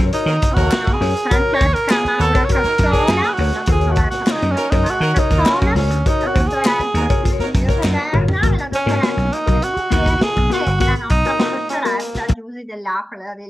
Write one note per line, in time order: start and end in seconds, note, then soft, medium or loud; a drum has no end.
0.00 0.11 F#4 medium
0.00 0.12 A#4 medium
0.00 0.12 C#5 medium
0.11 0.55 D#4 medium
0.11 0.27 F#4 medium
0.11 0.28 A#4 medium
0.11 0.28 C#5 medium
0.11 muted slap bass stroke soft
0.11 closed hi-hat medium
0.26 0.38 D#3 loud
0.26 0.37 F#3 medium
0.26 0.36 D#4 medium
0.26 0.37 A#4 medium
0.26 closed hi-hat soft
0.42 muted clean electric guitar stroke soft
0.42 kick loud
0.42 closed hi-hat medium
0.54 0.68 D#2 medium
0.54 0.99 F#3 medium
0.54 1.00 D#4 medium
0.54 0.94 F#4 medium
0.54 0.99 A#4 loud
0.54 0.69 C#5 medium
0.54 kick medium
0.54 snare soft
0.54 closed hi-hat soft
0.58 0.69 F#4 soft
0.58 0.69 A#4 medium
0.71 snare loud
0.71 clap loud
0.86 muted clean electric guitar stroke soft
0.86 muted slap bass stroke soft
0.86 kick medium
0.86 closed hi-hat soft
0.93 1.34 G#4 medium
1.01 1.13 F#2 medium
1.01 1.16 F#4 medium
1.01 1.16 A#4 medium
1.01 1.15 C#5 medium
1.01 snare soft
1.01 open hi-hat medium
1.16 muted clean electric guitar stroke soft
1.16 closed hi-hat medium
1.31 1.58 F#4 loud
1.31 1.59 A#4 medium
1.31 1.55 A#4 loud
1.31 1.59 C#5 loud
1.31 kick loud
1.31 closed hi-hat medium
1.54 1.75 C#5 loud
1.61 1.72 D#2 loud
1.61 kick medium
1.61 closed hi-hat medium
1.74 1.91 A#4 loud
1.74 muted clean electric guitar stroke soft
1.74 closed hi-hat medium
1.89 2.23 G#4 loud
1.89 muted clean electric guitar stroke soft
1.89 snare loud
1.89 clap loud
2.04 muted clean electric guitar stroke soft
2.04 muted slap bass stroke soft
2.04 closed hi-hat soft
2.18 2.31 D#2 loud
2.18 2.28 A#3 medium
2.18 2.28 F#4 medium
2.18 2.46 A4 loud
2.18 2.28 C#5 medium
2.18 closed hi-hat medium
2.35 2.48 F#4 medium
2.35 2.49 A#4 medium
2.35 2.49 C#5 medium
2.35 kick loud
2.35 closed hi-hat medium
2.44 2.54 C#5 medium
2.49 2.64 F#4 medium
2.49 2.64 A#4 medium
2.49 2.93 A#4 loud
2.49 2.65 C#5 loud
2.49 kick medium
2.49 closed hi-hat medium
2.64 2.74 F#3 medium
2.64 2.74 D#4 medium
2.64 2.74 A#4 medium
2.64 muted slap bass stroke soft
2.64 snare soft
2.64 closed hi-hat soft
2.78 2.90 F#2 loud
2.78 muted clean electric guitar stroke soft
2.78 kick loud
2.78 snare soft
2.78 closed hi-hat medium
2.92 3.36 F#3 medium
2.92 3.36 D#4 medium
2.92 3.06 F#4 medium
2.92 3.35 G#4 loud
2.92 3.35 A#4 medium
2.92 3.05 A#4 medium
2.92 3.05 C#5 medium
2.92 kick medium
2.92 snare soft
2.92 closed hi-hat soft
3.08 3.20 F#2 medium
3.08 snare loud
3.08 clap loud
3.23 muted clean electric guitar stroke soft
3.23 snare soft
3.23 closed hi-hat soft
3.33 3.70 F#4 medium
3.37 3.50 D2 medium
3.37 3.54 F#4 medium
3.37 3.53 A#4 medium
3.37 3.52 C#5 medium
3.37 open hi-hat medium
3.53 muted clean electric guitar stroke soft
3.53 snare soft
3.53 closed hi-hat medium
3.66 4.02 D#2 loud
3.66 3.79 F4 medium
3.66 3.80 A4 medium
3.66 3.80 C5 medium
3.66 kick loud
3.66 closed hi-hat medium
3.72 3.93 G#4 loud
3.79 3.95 F#4 medium
3.79 3.96 A#4 medium
3.79 3.96 C#5 medium
3.79 closed hi-hat soft
3.92 4.09 F#4 medium
3.96 kick medium
3.96 closed hi-hat medium
4.10 4.33 F#4 medium
4.10 muted clean electric guitar stroke soft
4.10 snare soft
4.10 closed hi-hat medium
4.27 muted clean electric guitar stroke soft
4.27 snare loud
4.27 clap medium
4.31 4.53 D#4 medium
4.42 4.54 F#2 medium
4.42 muted clean electric guitar stroke medium
4.42 closed hi-hat soft
4.52 4.72 C#4 medium
4.57 4.66 F#3 medium
4.57 4.66 D#4 medium
4.57 4.67 A#4 medium
4.57 closed hi-hat medium
4.71 4.83 F#2 medium
4.71 4.91 D#4 loud
4.71 4.87 F#4 medium
4.71 4.87 A#4 medium
4.71 4.87 C#5 medium
4.71 kick loud
4.71 snare soft
4.71 closed hi-hat medium
4.86 5.20 F#4 loud
4.86 muted slap bass stroke medium
4.86 muted clean electric guitar stroke soft
4.86 closed hi-hat medium
5.01 5.12 D#3 loud
5.01 5.12 F#3 medium
5.01 5.11 D#4 medium
5.01 5.11 A#4 medium
5.01 muted clean electric guitar stroke soft
5.01 closed hi-hat soft
5.16 5.50 D#4 medium
5.16 5.31 F#4 medium
5.16 5.32 A#4 medium
5.16 5.31 C#5 loud
5.16 kick loud
5.16 closed hi-hat medium
5.31 5.42 D#2 loud
5.31 5.74 F#3 medium
5.31 5.74 D#4 medium
5.31 5.74 A#4 medium
5.31 kick medium
5.31 snare soft
5.31 closed hi-hat medium
5.46 5.77 C#4 medium
5.46 snare loud
5.46 clap loud
5.62 5.73 F#2 medium
5.62 muted clean electric guitar stroke soft
5.62 kick medium
5.62 closed hi-hat soft
5.75 5.90 C#2 medium
5.75 6.09 C#4 medium
5.75 5.96 F#4 medium
5.75 5.91 A#4 medium
5.75 5.90 C#5 loud
5.75 snare soft
5.75 open hi-hat medium
5.90 6.01 D2 loud
5.90 muted clean electric guitar stroke soft
5.90 closed hi-hat medium
6.06 6.28 D#4 medium
6.06 6.33 F#4 medium
6.06 6.33 A#4 medium
6.06 6.34 C#5 loud
6.06 kick loud
6.06 closed hi-hat medium
6.21 closed hi-hat soft
6.27 6.49 F#4 medium
6.35 6.47 D#2 loud
6.35 kick loud
6.35 closed hi-hat medium
6.47 7.35 G#4 medium
6.47 muted clean electric guitar stroke soft
6.47 closed hi-hat medium
6.65 muted clean electric guitar stroke soft
6.65 snare loud
6.65 clap loud
6.79 muted slap bass stroke soft
6.79 muted clean electric guitar stroke medium
6.79 closed hi-hat soft
6.94 7.05 D#2 loud
6.94 7.05 F#3 medium
6.94 7.05 D#4 medium
6.94 7.05 A#4 medium
6.94 closed hi-hat medium
7.10 7.22 F#4 medium
7.10 7.23 A#4 medium
7.10 7.23 C#5 medium
7.10 kick loud
7.10 closed hi-hat soft
7.23 7.44 F#4 loud
7.23 7.44 A#4 loud
7.23 7.44 C#5 loud
7.23 kick medium
7.23 closed hi-hat medium
7.39 7.50 F#3 medium
7.39 7.49 D#4 medium
7.39 7.49 A#4 medium
7.39 muted slap bass stroke soft
7.39 snare soft
7.39 closed hi-hat soft
7.54 7.65 F#2 medium
7.54 muted clean electric guitar stroke soft
7.54 kick loud
7.54 snare soft
7.54 closed hi-hat medium
7.68 8.11 F#3 medium
7.68 8.11 D#4 medium
7.68 7.80 F#4 medium
7.68 8.11 A#4 medium
7.68 7.80 A#4 medium
7.68 7.80 C#5 medium
7.68 kick medium
7.68 snare soft
7.68 closed hi-hat soft
7.83 7.95 F#2 loud
7.83 snare medium
7.83 clap loud
7.98 muted clean electric guitar stroke soft
8.13 8.25 G1 medium
8.13 8.28 F#4 medium
8.13 8.28 A#4 loud
8.13 8.27 C#5 loud
8.13 mid tom medium
8.28 muted clean electric guitar stroke medium
8.28 floor tom medium
8.42 8.54 G#1 loud
8.42 8.57 B3 medium
8.42 8.57 F#4 loud
8.42 8.56 A#4 loud
8.42 kick loud
8.42 closed hi-hat medium
8.57 muted clean electric guitar stroke soft
8.57 closed hi-hat soft
8.71 9.35 C#4 medium
8.71 muted clean electric guitar stroke soft
8.71 muted slap bass stroke soft
8.71 closed hi-hat medium
8.86 8.98 G#2 medium
8.86 8.99 B3 soft
8.86 8.98 F#4 medium
8.86 8.98 A#4 medium
8.86 snare soft
8.86 closed hi-hat soft
9.02 9.17 B3 medium
9.02 9.17 F#4 medium
9.02 9.17 A#4 medium
9.02 snare loud
9.17 9.28 B1 medium
9.17 closed hi-hat soft
9.31 9.65 D#4 loud
9.31 muted clean electric guitar stroke soft
9.31 closed hi-hat medium
9.46 9.59 B1 medium
9.46 9.58 B3 medium
9.46 9.58 F#4 medium
9.46 9.58 A#4 medium
9.46 kick medium
9.46 closed hi-hat medium
9.61 9.92 F#4 loud
9.61 muted clean electric guitar stroke soft
9.61 closed hi-hat medium
9.76 muted slap bass stroke soft
9.76 closed hi-hat soft
9.90 10.15 D#2 medium
9.90 10.02 B3 medium
9.90 10.03 F#4 medium
9.90 10.24 F#4 loud
9.90 10.03 A#4 medium
9.90 kick loud
9.90 closed hi-hat medium
10.05 muted clean electric guitar stroke soft
10.05 kick medium
10.05 snare soft
10.05 closed hi-hat medium
10.20 10.54 G#4 loud
10.20 muted clean electric guitar stroke soft
10.20 muted slap bass stroke soft
10.20 snare loud
10.35 10.48 B1 medium
10.35 muted clean electric guitar stroke soft
10.35 kick medium
10.35 closed hi-hat soft
10.50 10.65 B3 medium
10.50 10.65 F#4 medium
10.50 10.80 F#4 loud
10.50 10.64 A#4 medium
10.50 snare soft
10.50 closed hi-hat medium
10.65 10.81 G1 medium
10.65 muted clean electric guitar stroke medium
10.65 closed hi-hat soft
10.80 10.92 G#1 loud
10.80 10.95 B3 medium
10.80 10.95 F#4 medium
10.80 10.94 F#4 loud
10.80 10.94 A#4 medium
10.80 kick loud
10.80 closed hi-hat medium
10.95 muted clean electric guitar stroke medium
10.95 closed hi-hat soft
11.09 11.22 B1 medium
11.09 11.66 D#4 loud
11.09 muted clean electric guitar stroke soft
11.09 kick loud
11.09 closed hi-hat medium
11.25 11.37 B3 soft
11.25 11.37 F#4 medium
11.25 11.37 A#4 medium
11.25 closed hi-hat soft
11.39 11.54 B3 medium
11.39 11.54 F#4 medium
11.39 11.54 A#4 medium
11.39 snare loud
11.69 11.84 C#4 medium
11.69 muted clean electric guitar stroke soft
11.69 closed hi-hat medium
11.85 12.34 A#3 medium
11.85 11.96 B3 medium
11.85 11.96 F#4 medium
11.85 11.96 A#4 medium
11.85 closed hi-hat medium
12.00 closed hi-hat medium
12.15 muted clean electric guitar stroke soft
12.15 muted slap bass stroke soft
12.15 snare soft
12.15 closed hi-hat soft
12.28 12.34 B1 medium
12.28 12.34 B3 medium
12.28 12.34 F#4 medium
12.28 12.34 A#4 medium
12.28 kick loud
12.28 snare soft
12.28 closed hi-hat medium